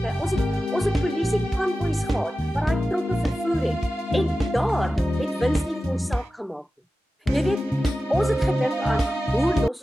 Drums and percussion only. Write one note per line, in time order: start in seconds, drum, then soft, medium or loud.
0.10 open hi-hat medium
0.25 closed hi-hat soft
0.38 kick loud
0.38 closed hi-hat medium
0.53 closed hi-hat medium
0.67 closed hi-hat medium
0.82 closed hi-hat soft
0.95 kick loud
0.95 snare loud
1.10 closed hi-hat soft
1.23 open hi-hat medium
1.39 closed hi-hat soft
1.52 kick medium
1.52 closed hi-hat medium
1.67 closed hi-hat medium
1.81 closed hi-hat medium
1.96 closed hi-hat soft
2.09 kick loud
2.09 snare loud
2.25 closed hi-hat soft
2.38 open hi-hat medium
2.54 closed hi-hat soft
2.67 kick loud
2.67 closed hi-hat medium
2.82 closed hi-hat medium
2.98 closed hi-hat medium
3.12 closed hi-hat soft
3.25 kick loud
3.25 snare loud
3.40 closed hi-hat soft
3.54 open hi-hat medium
3.70 closed hi-hat soft
3.83 kick medium
3.83 closed hi-hat medium
3.99 closed hi-hat medium
4.12 closed hi-hat medium
4.28 snare soft
4.28 closed hi-hat soft
4.40 kick loud
4.40 snare loud
4.56 closed hi-hat soft
4.69 open hi-hat medium
4.85 closed hi-hat soft
4.98 kick loud
4.98 closed hi-hat medium
5.13 closed hi-hat soft
5.27 closed hi-hat medium
5.43 closed hi-hat soft
5.55 kick loud
5.55 snare loud
5.70 closed hi-hat soft
5.84 closed hi-hat medium
5.99 closed hi-hat soft
6.12 kick loud
6.12 crash medium
7.27 kick loud
7.27 crash loud
7.57 closed hi-hat medium
7.72 closed hi-hat soft
7.84 kick loud
7.84 snare loud
7.84 tambourine loud
8.00 closed hi-hat soft
8.13 open hi-hat medium
8.29 closed hi-hat soft
8.42 kick loud
8.42 closed hi-hat medium
8.58 closed hi-hat soft
8.71 closed hi-hat medium
8.86 snare soft
8.86 closed hi-hat soft
8.99 kick loud
8.99 snare loud
8.99 tambourine medium
9.15 closed hi-hat soft
9.27 open hi-hat medium
9.44 closed hi-hat soft
9.56 kick loud
9.56 closed hi-hat medium